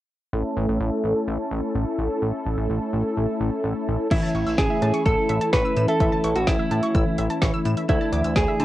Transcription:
0.33 0.43 A1 loud
0.33 4.07 A3 medium
0.33 4.07 C#4 medium
0.33 4.07 E4 medium
0.33 4.07 A4 medium
0.57 0.67 A1 loud
0.69 0.79 A1 medium
0.80 0.90 A1 loud
1.04 1.14 A1 medium
1.28 1.38 A1 loud
1.51 1.61 A1 loud
1.75 1.85 A1 loud
1.99 2.09 A1 loud
2.22 2.32 A1 medium
2.46 2.56 A1 medium
2.58 2.68 A1 medium
2.69 2.79 A1 loud
2.93 3.03 A1 loud
3.17 3.27 A1 loud
3.40 3.50 A1 loud
3.64 3.74 A1 medium
3.88 3.98 A1 loud
4.11 4.21 A1 loud
4.11 7.85 E3 medium
4.11 7.85 A3 medium
4.11 7.85 C#4 medium
4.11 7.85 E4 medium
4.11 4.60 E4 medium
4.11 4.19 E5 medium
4.11 kick loud
4.11 closed hi-hat medium
4.11 crash medium
4.23 4.31 A5 medium
4.35 4.45 A1 loud
4.35 4.43 C#6 medium
4.35 closed hi-hat medium
4.46 4.57 A1 medium
4.46 4.55 E6 medium
4.46 closed hi-hat medium
4.58 4.68 A1 loud
4.58 5.06 G#4 medium
4.58 4.66 E7 medium
4.58 kick loud
4.58 snare loud
4.58 closed hi-hat medium
4.70 4.78 E5 medium
4.82 4.92 A2 loud
4.82 4.90 A5 medium
4.82 closed hi-hat medium
4.94 5.02 C#6 medium
4.94 closed hi-hat soft
5.05 5.16 A1 loud
5.05 5.50 A4 loud
5.05 5.14 E6 medium
5.05 kick loud
5.05 closed hi-hat medium
5.29 5.39 A1 loud
5.29 5.37 E5 medium
5.29 closed hi-hat medium
5.41 5.49 A5 medium
5.41 closed hi-hat medium
5.53 5.63 A1 medium
5.53 5.88 B4 loud
5.53 5.61 C#6 medium
5.53 kick loud
5.53 snare loud
5.53 closed hi-hat medium
5.65 5.73 E6 medium
5.76 5.87 A2 medium
5.76 5.85 E7 medium
5.76 closed hi-hat medium
5.88 6.37 A4 medium
5.88 5.96 E5 medium
5.88 closed hi-hat soft
6.00 6.10 A1 loud
6.00 6.08 E5 medium
6.00 kick loud
6.00 closed hi-hat medium
6.12 6.20 A5 medium
6.24 6.34 A1 loud
6.24 6.32 C#6 medium
6.24 closed hi-hat medium
6.36 6.46 A1 medium
6.36 6.47 F#4 medium
6.36 6.44 E6 medium
6.36 closed hi-hat medium
6.47 6.57 A1 medium
6.47 7.65 E4 medium
6.47 6.55 E7 medium
6.47 kick loud
6.47 snare loud
6.47 closed hi-hat medium
6.59 6.67 E5 medium
6.71 6.81 A2 medium
6.71 6.79 A5 medium
6.71 closed hi-hat medium
6.83 6.91 C#6 medium
6.83 closed hi-hat soft
6.95 7.05 A1 loud
6.95 7.03 E6 medium
6.95 kick loud
6.95 closed hi-hat medium
7.18 7.28 A1 loud
7.18 7.26 E5 medium
7.18 closed hi-hat medium
7.30 7.38 A5 medium
7.30 closed hi-hat medium
7.42 7.52 A1 loud
7.42 7.50 C#6 medium
7.42 kick loud
7.42 snare loud
7.42 closed hi-hat medium
7.54 7.62 E6 medium
7.65 7.75 A2 loud
7.65 7.74 E7 medium
7.65 closed hi-hat medium
7.77 7.85 E5 medium
7.77 closed hi-hat soft
7.89 7.99 D2 loud
7.89 8.64 E3 medium
7.89 8.64 A3 medium
7.89 8.64 D4 medium
7.89 8.64 E4 medium
7.89 8.38 E4 medium
7.89 7.97 E5 medium
7.89 kick loud
7.89 closed hi-hat medium
8.01 8.09 A5 medium
8.13 8.23 D2 loud
8.13 8.21 D6 medium
8.13 closed hi-hat medium
8.24 8.35 D2 medium
8.24 8.33 E6 medium
8.24 closed hi-hat medium
8.36 8.46 D2 loud
8.36 8.64 G#4 medium
8.36 8.44 E7 medium
8.36 kick loud
8.36 snare loud
8.36 closed hi-hat medium
8.48 8.56 E5 medium
8.60 8.64 D3 medium
8.60 8.64 A5 medium
8.60 closed hi-hat medium

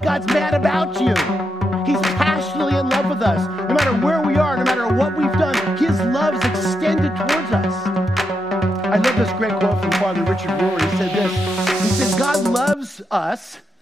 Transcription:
0.00 12.11 F#3 medium
0.00 12.11 F#4 medium
0.08 0.12 F#3 loud
0.30 0.39 G3 loud
0.30 clap loud
0.41 0.44 F#3 loud
0.52 mid tom medium
0.63 0.72 G3 loud
0.74 0.77 F#3 loud
0.95 1.05 G3 loud
1.07 1.10 F#3 loud
1.07 mid tom medium
1.17 clap loud
1.28 1.37 G3 medium
1.39 1.43 F#3 loud
1.61 1.70 G3 loud
1.61 mid tom medium
1.72 1.76 F#3 loud
1.94 2.03 G3 loud
2.05 2.09 F#3 medium
2.05 clap loud
2.16 mid tom medium
2.27 2.36 G3 loud
2.38 2.42 F#3 loud
2.60 2.69 G3 loud
2.71 2.74 F#3 loud
2.71 mid tom medium
2.93 3.02 G3 loud
2.93 clap loud
3.04 3.07 F#3 loud
3.26 3.34 G3 loud
3.26 mid tom medium
3.36 3.40 F#3 loud
3.58 3.67 G3 loud
3.69 3.73 F#3 loud
3.80 clap loud
3.80 mid tom medium
3.91 4.00 G3 loud
4.02 4.06 F#3 loud
4.24 4.33 G3 loud
4.35 4.39 F#3 loud
4.35 mid tom medium
4.57 4.63 F#3 loud
4.68 4.71 G3 medium
4.68 clap loud
4.90 4.96 F#4 medium
4.90 mid tom medium
5.01 5.04 G3 loud
5.23 5.31 G3 loud
5.33 5.37 F#3 loud
5.33 mid tom medium
5.55 5.64 G3 loud
5.55 clap loud
5.67 5.70 F#3 loud
5.88 5.97 G3 loud
5.88 mid tom medium
5.99 6.03 F#3 loud
6.21 6.30 G3 loud
6.32 6.36 F#3 loud
6.43 clap loud
6.43 mid tom medium
6.54 6.63 G3 medium
6.65 6.68 F#3 loud
6.87 6.96 G3 loud
6.98 7.01 F#3 loud
6.98 mid tom medium
7.20 7.29 G3 loud
7.31 7.34 F#3 loud
7.31 clap loud
7.52 7.62 G3 loud
7.52 mid tom medium
7.64 7.67 F#3 loud
7.85 7.94 G3 loud
7.96 8.00 F#3 loud
8.07 mid tom medium
8.18 8.27 G3 loud
8.18 clap loud
8.29 8.33 F#3 medium
8.51 8.60 G3 loud
8.62 8.66 F#3 loud
8.62 mid tom medium
8.62 riser medium
8.84 8.93 G3 loud
8.95 8.98 F#3 loud
9.06 clap loud
9.17 9.26 G3 loud
9.17 mid tom medium
9.28 9.31 F#3 loud
9.49 9.59 G3 loud
9.61 9.64 F#3 loud
9.71 mid tom medium
9.83 9.91 G3 loud
9.93 9.97 F#3 loud
9.93 clap loud
10.15 10.24 G3 loud
10.26 10.30 F#3 loud
10.26 mid tom medium
10.48 10.57 G3 loud
10.59 10.63 F#3 loud
10.81 10.90 G3 loud
10.81 clap loud
10.81 mid tom medium
10.92 10.96 F#3 loud
11.14 11.23 G3 loud
11.25 11.28 F#3 loud
11.36 mid tom medium
11.47 11.56 F#3 medium
11.58 11.66 F#3 medium
11.68 11.78 F#4 loud
11.68 clap loud
11.80 11.83 F#3 medium
11.90 11.96 G3 medium
11.90 mid tom medium
12.01 12.10 G3 loud
12.12 12.16 F#3 loud
12.12 12.73 F#3 medium
12.12 12.73 F#4 medium
12.12 closed hi-hat medium
12.23 closed hi-hat medium
12.34 12.43 G3 loud
12.34 open hi-hat loud
12.45 12.49 F#3 loud
12.45 closed hi-hat medium
12.56 closed hi-hat medium
12.67 12.73 G3 loud
12.67 closed hi-hat medium

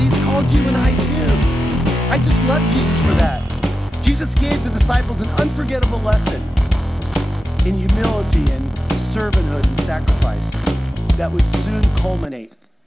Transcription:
0.10 0.38 G1 medium
0.10 0.39 G2 medium
0.10 0.39 D3 loud
0.10 0.40 G3 loud
0.10 snare loud
0.10 open hi-hat soft
0.39 0.52 E1 medium
0.39 0.52 E2 medium
0.39 0.52 B2 medium
0.54 0.82 B1 medium
0.54 0.83 B2 medium
0.54 0.83 F#3 loud
0.54 0.84 B3 loud
0.54 kick loud
0.54 open hi-hat soft
0.83 1.25 E1 medium
0.83 1.27 E2 medium
0.83 1.27 B2 medium
0.83 1.27 E3 loud
0.83 kick loud
0.97 snare loud
0.97 open hi-hat soft
1.27 1.42 D2 medium
1.27 1.41 D3 medium
1.27 1.41 A3 medium
1.27 1.42 D4 loud
1.27 kick loud
1.42 1.70 E1 medium
1.42 1.70 E2 medium
1.42 1.70 B2 medium
1.42 1.72 E3 medium
1.42 kick loud
1.42 open hi-hat soft
1.71 1.85 E1 medium
1.71 1.83 E2 medium
1.71 1.83 B2 medium
1.86 2.14 B1 medium
1.86 2.15 B2 medium
1.86 2.15 F#3 loud
1.86 2.15 B3 medium
1.86 snare loud
1.86 open hi-hat soft
2.15 2.30 E1 medium
2.15 2.27 E2 medium
2.15 2.27 B2 medium
2.29 2.72 A1 medium
2.29 2.74 A2 medium
2.29 2.74 E3 loud
2.29 2.74 A3 loud
2.29 kick loud
2.29 open hi-hat soft
2.74 3.02 E1 medium
2.74 3.03 E2 medium
2.74 3.02 B2 medium
2.74 3.03 E3 medium
2.74 snare medium
3.02 3.18 D2 medium
3.02 3.17 D3 medium
3.02 3.18 A3 medium
3.02 3.18 D4 medium
3.02 mid tom medium
3.12 floor tom medium
3.19 3.47 E1 medium
3.19 kick loud
3.19 crash loud
3.50 3.62 E1 medium
3.50 ride medium
3.62 3.90 G1 medium
3.62 snare loud
3.62 ride medium
3.92 4.05 E1 medium
3.92 ride medium
4.07 4.35 B1 medium
4.07 kick loud
4.07 ride medium
4.36 4.78 E1 medium
4.36 kick loud
4.36 ride medium
4.50 snare loud
4.50 ride medium
4.81 4.94 D2 medium
4.81 kick loud
4.81 ride medium
4.94 5.22 E1 medium
4.94 kick loud
4.94 ride medium
5.24 5.38 E1 medium
5.24 ride medium
5.38 5.66 B1 medium
5.38 snare loud
5.38 ride medium
5.68 5.82 E1 medium
5.68 ride medium
5.83 6.10 G1 medium
5.83 kick loud
5.83 ride medium
6.12 6.26 A1 medium
6.12 kick loud
6.12 ride medium
6.26 6.55 E1 medium
6.26 snare loud
6.26 ride loud
6.57 6.70 E1 medium
6.57 kick loud
6.57 ride medium
6.71 6.99 E1 medium
6.71 kick loud
6.71 ride medium
7.02 7.14 E1 medium
7.02 ride medium
7.15 7.43 G1 medium
7.15 snare loud
7.15 ride medium
7.45 7.58 E1 medium
7.45 ride medium
7.59 7.87 B1 medium
7.59 kick loud
7.59 ride medium
7.89 8.30 E1 medium
7.89 kick loud
7.89 ride medium
8.04 snare loud
8.04 ride medium
8.33 8.46 D2 medium
8.33 kick medium
8.33 ride medium
8.46 8.74 E1 medium
8.46 kick loud
8.46 ride medium
8.76 8.89 E1 medium
8.76 ride medium
8.90 9.19 B1 medium
8.90 snare loud
8.90 ride medium
9.20 9.34 E1 medium
9.20 ride medium
9.33 9.62 G1 medium
9.33 kick loud
9.33 ride medium
9.64 9.77 A1 medium
9.64 kick loud
9.64 ride medium
9.78 10.07 E1 medium
9.78 snare loud
9.78 ride medium
10.08 10.21 E1 medium
10.08 kick loud
10.08 ride medium
10.22 10.50 A1 medium
10.22 kick loud
10.22 ride medium
10.52 10.66 A1 medium
10.52 ride medium
10.66 10.94 C2 medium
10.66 snare loud
10.66 ride medium
10.96 11.09 A1 medium
10.96 ride medium
11.09 11.37 E2 medium
11.09 kick loud
11.09 ride medium
11.39 11.80 A1 medium
11.39 kick loud
11.39 ride medium
11.53 snare loud
11.53 ride medium
11.83 11.96 G1 loud
11.83 kick loud
11.83 ride medium
11.97 12.25 A1 medium
11.97 kick loud
11.97 ride medium

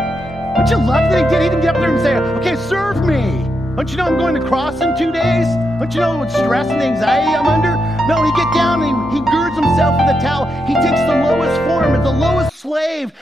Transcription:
0.00 0.54 F1 medium
0.00 0.54 F2 medium
0.00 0.54 F3 soft
0.00 0.54 A3 soft
0.00 0.54 F4 medium
0.00 0.59 C5 loud
0.00 0.59 D5 medium
0.00 0.60 E5 loud
0.00 0.55 F5 medium
0.00 0.56 G5 loud
0.55 2.90 D1 medium
0.55 2.90 D2 medium
0.55 0.95 F5 medium
0.94 1.15 E5 medium
1.13 1.34 C5 medium
1.32 1.74 D5 medium
1.75 2.91 F3 soft
1.75 2.91 A#3 soft
1.75 2.91 F4 medium
1.75 2.16 C5 medium
2.15 2.55 A#4 medium
2.91 5.16 C1 medium
2.95 5.18 C2 medium
4.06 5.18 G3 soft
4.06 5.18 C4 soft
4.06 5.18 E4 soft
4.06 4.82 C5 medium
4.81 5.20 F5 medium
5.21 7.42 A#1 medium
5.21 7.42 A#2 medium
5.21 5.98 E5 medium
5.97 6.33 D5 medium
6.34 7.43 G3 soft
6.34 7.43 C4 soft
6.34 7.43 G4 medium
6.34 6.72 D5 loud
6.70 7.08 E5 medium
7.07 7.26 G5 loud
7.27 7.39 A#5 medium
7.40 7.46 A#5 medium
7.45 9.61 A1 medium
7.45 9.61 A2 medium
7.45 8.00 A5 loud
7.99 8.18 A#5 loud
8.17 8.35 C6 loud
8.35 8.53 D6 loud
8.52 9.61 A3 soft
8.52 9.61 C4 soft
8.52 9.61 F4 medium
8.52 9.26 C6 loud
9.27 9.64 A#5 loud
9.63 11.81 F1 medium
9.63 11.81 F2 medium
9.63 9.82 A5 loud
9.81 10.00 F5 medium
9.99 10.74 G5 medium
10.75 11.82 A3 soft
10.75 11.82 C4 soft
10.75 11.82 F4 medium
10.75 10.93 F5 loud
10.92 11.11 E5 medium
11.11 11.29 D5 medium
11.29 11.48 A#4 medium
11.46 11.84 C5 medium
11.80 12.49 D2 medium
11.80 12.21 D5 medium
11.86 12.49 D1 medium
11.86 12.49 A3 soft
11.86 12.49 D4 soft
11.86 12.49 F4 soft
12.22 12.49 E5 medium

